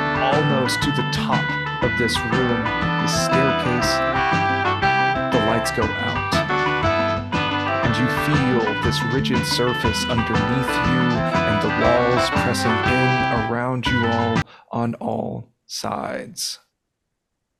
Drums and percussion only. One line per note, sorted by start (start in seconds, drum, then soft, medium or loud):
0.06 low conga medium
0.15 kick medium
0.15 ride medium
0.15 low agogo medium
0.32 snare medium
0.32 ride medium
0.32 high conga medium
0.32 low agogo medium
0.40 low conga medium
0.49 ride medium
0.65 ride medium
0.65 low conga soft
0.65 low agogo medium
0.72 low conga medium
0.82 kick medium
0.82 ride medium
0.82 high conga loud
0.99 ride soft
0.99 low agogo medium
1.07 low conga medium
1.15 kick medium
1.15 ride medium
1.32 snare medium
1.32 ride medium
1.32 high conga medium
1.32 low agogo medium
1.41 low conga medium
1.49 ride medium
1.49 low agogo medium
1.66 ride medium
1.73 low conga medium
1.81 kick medium
1.81 ride medium
1.81 high conga medium
1.81 low agogo medium
1.99 ride soft
2.08 low conga medium
2.15 kick medium
2.15 ride soft
2.15 low conga soft
2.15 low agogo medium
2.32 snare medium
2.32 ride medium
2.32 high conga medium
2.32 low agogo medium
2.41 low conga medium
2.49 ride medium
2.65 snare soft
2.65 ride medium
2.65 low conga soft
2.65 low agogo medium
2.74 low conga medium
2.81 kick medium
2.81 ride medium
2.81 high conga loud
2.99 ride soft
2.99 low agogo medium
3.07 low conga medium
3.16 kick medium
3.16 ride medium
3.32 snare medium
3.32 ride medium
3.32 high conga loud
3.32 low agogo medium
3.40 low conga medium
3.48 ride medium
3.48 low agogo medium
3.66 ride medium
3.73 low conga medium
3.82 kick medium
3.82 ride medium
3.82 high conga loud
3.82 low conga soft
3.82 low agogo medium
3.98 ride soft
4.07 low conga medium
4.15 kick medium
4.15 ride medium
4.15 low agogo medium
4.32 snare loud
4.32 ride medium
4.32 high conga loud
4.32 low agogo medium
4.41 low conga medium
4.50 ride soft
4.65 snare soft
4.65 ride medium
4.65 low agogo medium
4.75 low conga medium
4.82 kick medium
4.82 ride medium
4.82 high conga loud
4.99 ride soft
4.99 low conga soft
4.99 low agogo medium
5.07 low conga medium
5.16 kick medium
5.16 ride soft
5.25 low conga soft
5.32 snare medium
5.32 ride medium
5.32 high conga medium
5.32 low agogo medium
5.48 ride medium
5.48 low conga medium
5.48 low agogo medium
5.66 ride medium
5.66 low conga medium
5.82 kick medium
5.82 ride medium
5.82 high conga loud
5.82 low agogo medium
5.82 shekere loud
5.99 ride soft
6.07 low conga medium
6.07 shekere medium
6.15 kick medium
6.15 ride medium
6.15 low agogo medium
6.32 snare loud
6.32 ride medium
6.32 high conga loud
6.32 low agogo medium
6.32 shekere medium
6.42 low conga medium
6.48 ride medium
6.58 shekere medium
6.66 snare soft
6.66 ride medium
6.66 low conga soft
6.66 low agogo medium
6.75 low conga medium
6.75 shekere soft
6.83 kick medium
6.83 ride medium
6.83 high conga loud
6.83 shekere loud
6.99 ride medium
6.99 low agogo medium
6.99 shekere soft
7.08 low conga medium
7.08 shekere medium
7.17 kick medium
7.17 ride medium
7.32 snare medium
7.32 ride medium
7.32 high conga medium
7.32 low agogo medium
7.32 shekere medium
7.41 low conga medium
7.48 ride soft
7.48 low agogo medium
7.48 shekere soft
7.59 shekere medium
7.68 ride medium
7.74 low conga medium
7.74 shekere soft
7.83 kick medium
7.83 ride medium
7.83 high conga loud
7.83 low agogo medium
7.83 shekere medium
8.01 ride soft
8.08 low conga medium
8.08 shekere medium
8.17 kick medium
8.17 ride medium
8.17 low agogo medium
8.33 snare loud
8.33 ride medium
8.33 high conga medium
8.33 low agogo medium
8.33 shekere medium
8.42 low conga medium
8.51 ride medium
8.60 shekere medium
8.67 ride soft
8.67 low conga soft
8.67 low agogo medium
8.67 shekere soft
8.76 low conga medium
8.76 shekere soft
8.84 kick medium
8.84 ride medium
8.84 high conga loud
8.84 shekere medium
9.00 ride soft
9.00 low agogo medium
9.00 shekere soft
9.09 low conga medium
9.09 shekere medium
9.18 kick medium
9.18 ride medium
9.33 snare medium
9.33 ride medium
9.33 high conga loud
9.33 low agogo medium
9.33 shekere loud
9.51 ride medium
9.51 low agogo medium
9.51 shekere soft
9.69 ride medium
9.75 low conga medium
9.75 shekere soft
9.84 kick medium
9.84 ride medium
9.84 high conga loud
9.84 low agogo medium
9.84 shekere loud
10.03 ride medium
10.08 low conga medium
10.08 shekere medium
10.18 kick medium
10.18 ride medium
10.18 low agogo medium
10.33 snare medium
10.33 ride medium
10.33 high conga loud
10.33 low agogo medium
10.33 shekere loud
10.42 low conga medium
10.52 ride medium
10.68 snare soft
10.68 ride soft
10.68 low conga soft
10.68 low agogo medium
10.68 shekere soft
10.75 low conga medium
10.75 shekere soft
10.84 kick medium
10.84 ride medium
10.84 high conga loud
10.84 shekere loud
11.00 ride soft
11.00 low agogo medium
11.00 shekere soft
11.09 low conga medium
11.09 shekere medium
11.18 kick medium
11.18 ride soft
11.33 snare medium
11.33 ride medium
11.33 high conga medium
11.33 low agogo medium
11.33 shekere medium
11.43 low conga medium
11.50 ride medium
11.50 low agogo medium
11.50 shekere soft
11.61 shekere medium
11.68 ride medium
11.78 low conga medium
11.78 shekere soft
11.84 kick medium
11.84 ride medium
11.84 high conga loud
11.84 low conga soft
11.84 low agogo medium
11.84 shekere loud
12.03 ride medium
12.10 low conga medium
12.10 shekere medium
12.17 kick medium
12.17 ride medium
12.17 low agogo medium
12.35 snare loud
12.35 ride medium
12.35 high conga loud
12.35 low agogo medium
12.35 shekere loud
12.44 low conga medium
12.44 shekere soft
12.53 ride medium
12.53 low conga soft
12.61 shekere medium
12.69 ride medium
12.69 low agogo medium
12.77 low conga medium
12.86 kick medium
12.86 ride medium
12.86 high conga loud
12.86 shekere loud
13.02 ride soft
13.02 low agogo medium
13.10 low conga medium
13.10 shekere medium
13.19 kick medium
13.19 ride medium
13.36 kick medium
13.36 crash medium
13.85 kick loud
13.85 crash medium
13.85 low agogo medium
13.85 shekere medium
14.03 ride medium
14.12 shekere medium
14.19 snare soft
14.19 ride medium
14.19 low agogo medium
14.36 snare loud
14.36 ride medium
14.36 low agogo medium
14.36 shekere loud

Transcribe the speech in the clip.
almost to the top of this room, this staircase, the lights go out. And you feel this rigid surface underneath you and the walls pressing in around you all on all sides.